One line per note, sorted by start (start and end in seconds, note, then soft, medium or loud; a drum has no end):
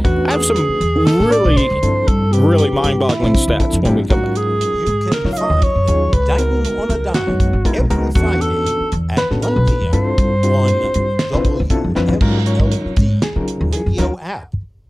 0.04 0.56 E2 medium
0.04 0.78 A3 medium
0.04 0.78 C#4 medium
0.04 0.78 D4 medium
0.04 0.78 F#4 medium
0.04 0.32 F#4 medium
0.04 0.78 B4 medium
0.04 kick medium
0.04 closed hi-hat medium
0.30 1.06 G#4 medium
0.30 closed hi-hat medium
0.56 closed hi-hat medium
0.69 muted upright bass stroke soft
0.80 1.01 E2 medium
0.80 closed hi-hat medium
1.05 1.33 A4 medium
1.05 snare loud
1.05 closed hi-hat medium
1.20 1.40 A2 medium
1.20 1.65 A3 medium
1.20 1.65 C#4 medium
1.20 1.65 D4 medium
1.20 1.65 F#4 medium
1.20 1.65 A4 medium
1.20 snare soft
1.32 1.58 D5 medium
1.32 closed hi-hat medium
1.45 1.54 B1 medium
1.57 2.09 C5 medium
1.57 kick medium
1.57 closed hi-hat medium
1.71 1.80 D2 medium
1.82 2.03 G2 medium
1.82 2.23 F3 medium
1.82 2.24 C4 medium
1.82 2.23 D4 medium
1.82 2.24 E4 medium
1.82 2.24 A4 medium
1.82 closed hi-hat medium
2.08 2.59 G2 medium
2.08 2.34 A4 medium
2.08 kick loud
2.08 closed hi-hat medium
2.33 2.98 F3 medium
2.33 2.98 C4 medium
2.33 2.99 D4 medium
2.33 2.98 E4 medium
2.33 3.12 G4 medium
2.33 2.98 B4 medium
2.33 closed hi-hat medium
2.58 closed hi-hat medium
2.72 muted upright bass stroke soft
2.84 3.04 G2 medium
2.84 closed hi-hat medium
3.09 3.86 E4 medium
3.09 snare loud
3.09 closed hi-hat medium
3.22 3.43 C3 medium
3.22 3.50 F3 medium
3.22 3.50 C4 medium
3.22 3.50 D4 medium
3.22 3.50 E4 medium
3.22 3.50 C5 medium
3.22 snare soft
3.35 kick medium
3.35 closed hi-hat medium
3.48 3.57 D2 medium
3.59 3.79 F3 medium
3.59 3.78 C4 medium
3.59 3.79 D4 medium
3.59 3.79 E4 medium
3.59 3.79 A4 medium
3.59 kick medium
3.59 closed hi-hat medium
3.73 3.83 F2 medium
3.85 4.05 G2 medium
3.85 4.04 F3 medium
3.85 4.04 C4 medium
3.85 4.04 D4 medium
3.85 4.04 E4 medium
3.85 4.04 G4 medium
3.85 closed hi-hat soft
4.10 4.62 G#2 medium
4.10 4.84 F#3 medium
4.10 4.84 C#4 medium
4.10 4.84 D#4 medium
4.10 4.84 F4 medium
4.10 4.38 F#4 medium
4.10 4.84 A#4 medium
4.10 kick medium
4.10 closed hi-hat medium
4.36 5.13 G#4 medium
4.36 closed hi-hat medium
4.61 closed hi-hat medium
4.74 muted upright bass stroke soft
4.86 5.07 G#2 medium
4.86 closed hi-hat medium
5.12 5.31 A#4 medium
5.12 snare loud
5.12 closed hi-hat medium
5.24 5.45 C#3 medium
5.24 5.71 F#3 medium
5.24 5.71 C#4 medium
5.24 5.71 D#4 medium
5.24 5.71 F4 medium
5.24 5.71 C#5 medium
5.24 snare soft
5.33 5.39 F5 medium
5.37 5.64 D#5 medium
5.37 closed hi-hat medium
5.50 5.60 D#2 medium
5.62 6.15 C#5 medium
5.62 kick medium
5.62 closed hi-hat medium
5.75 5.85 F#2 medium
5.88 6.08 D#2 medium
5.88 6.14 F#3 medium
5.88 6.13 C#4 medium
5.88 6.14 D#4 medium
5.88 6.14 F4 medium
5.88 6.14 G#4 medium
5.88 closed hi-hat medium
6.13 6.64 C#2 medium
6.13 6.40 B4 medium
6.13 kick medium
6.13 closed hi-hat medium
6.38 7.03 G#3 medium
6.38 7.03 B3 medium
6.38 7.03 D#4 medium
6.38 7.03 F#4 medium
6.38 7.03 A#4 medium
6.38 7.14 A#4 medium
6.38 closed hi-hat medium
6.65 closed hi-hat medium
6.77 muted upright bass stroke soft
6.89 7.10 C#2 medium
6.89 closed hi-hat medium
7.14 7.87 F#4 medium
7.14 snare loud
7.14 closed hi-hat medium
7.27 7.48 F#2 medium
7.27 7.55 G#3 medium
7.27 7.55 B3 medium
7.27 7.55 D#4 medium
7.27 7.55 F#4 medium
7.27 7.55 C#5 medium
7.40 kick medium
7.40 closed hi-hat medium
7.53 7.63 G#1 medium
7.65 7.84 G#3 medium
7.65 7.84 B3 medium
7.65 7.84 D#4 medium
7.65 7.84 F#4 medium
7.65 7.84 A#4 medium
7.65 kick medium
7.65 closed hi-hat medium
7.78 7.88 B1 medium
7.90 8.11 C#2 medium
7.90 8.09 G#3 medium
7.90 8.09 B3 medium
7.90 8.09 D#4 medium
7.90 8.09 F#4 medium
7.90 8.09 A#4 loud
7.90 closed hi-hat soft
8.15 8.67 E2 medium
8.15 8.89 B3 medium
8.15 8.89 C#4 medium
8.15 8.89 D4 medium
8.15 8.42 F#4 medium
8.15 8.89 F#4 medium
8.15 8.89 A4 medium
8.15 kick medium
8.15 closed hi-hat medium
8.41 8.92 A4 medium
8.41 closed hi-hat medium
8.66 closed hi-hat medium
8.80 muted upright bass stroke soft
8.92 9.12 E2 medium
8.92 closed hi-hat soft
9.17 9.29 B4 medium
9.17 snare loud
9.17 closed hi-hat medium
9.31 9.51 A2 medium
9.31 9.76 B3 medium
9.31 9.76 C#4 medium
9.31 9.76 D4 medium
9.31 9.76 F#4 medium
9.31 9.76 A4 medium
9.31 snare soft
9.42 9.90 B4 medium
9.42 closed hi-hat medium
9.56 9.66 B1 medium
9.68 kick medium
9.68 closed hi-hat medium
9.81 9.91 E2 medium
9.93 10.13 G2 medium
9.93 10.34 C4 medium
9.93 10.34 D4 medium
9.93 10.34 E4 medium
9.93 10.34 F4 medium
9.93 10.34 A4 medium
9.93 11.67 C5 medium
9.93 closed hi-hat medium
10.18 10.69 G2 medium
10.18 kick medium
10.18 closed hi-hat medium
10.43 11.08 C4 medium
10.43 11.08 D4 medium
10.43 11.08 E4 medium
10.43 11.08 F4 medium
10.43 11.08 G4 medium
10.43 closed hi-hat medium
10.68 closed hi-hat medium
10.83 muted upright bass stroke soft
10.94 11.15 G2 medium
10.94 closed hi-hat medium
11.19 snare loud
11.19 closed hi-hat medium
11.32 11.54 C3 medium
11.32 11.60 C4 medium
11.32 11.60 D4 medium
11.32 11.60 E4 medium
11.32 11.60 F4 medium
11.32 11.60 B4 medium
11.32 snare soft
11.45 kick medium
11.45 closed hi-hat medium
11.60 11.69 D2 medium
11.70 11.89 C4 medium
11.70 11.89 D4 medium
11.70 11.89 E4 medium
11.70 11.89 F4 medium
11.70 11.89 A4 medium
11.70 kick medium
11.70 closed hi-hat medium
11.84 11.94 F2 medium
11.95 12.16 F2 medium
11.95 12.14 C4 medium
11.95 12.14 D4 medium
11.95 12.14 E4 medium
11.95 12.14 F4 medium
11.95 12.15 B4 medium
11.95 snare soft
12.09 floor tom medium
12.21 12.72 G#2 medium
12.21 12.94 F#3 medium
12.21 12.95 C#4 medium
12.21 12.94 D#4 medium
12.21 12.95 F4 medium
12.21 12.95 A#4 medium
12.21 kick medium
12.21 crash medium
12.46 13.18 C#5 medium
12.46 closed hi-hat medium
12.60 kick medium
12.72 closed hi-hat medium
12.85 muted upright bass stroke soft
12.96 13.17 G#2 medium
12.96 kick medium
12.96 closed hi-hat medium
13.22 13.70 G#4 medium
13.22 snare loud
13.22 closed hi-hat medium
13.36 13.56 C#3 medium
13.36 13.81 F#3 medium
13.36 13.81 C#4 medium
13.36 13.81 D#4 medium
13.36 13.81 F4 medium
13.36 13.81 A#4 medium
13.48 closed hi-hat medium
13.61 13.70 D#2 medium
13.73 13.97 G#4 medium
13.73 closed hi-hat medium
13.86 13.96 F#2 medium
13.98 14.16 D2 medium
13.98 14.16 F#3 medium
13.98 14.16 C#4 medium
13.98 14.16 D#4 medium
13.98 14.16 F4 medium
13.98 14.16 A#4 medium
13.98 snare soft
13.98 closed hi-hat medium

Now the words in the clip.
I have some really, really mind boggling stats when we come back. You can find Dining on a Dime every Friday at 1 p.m. on WMLD radio app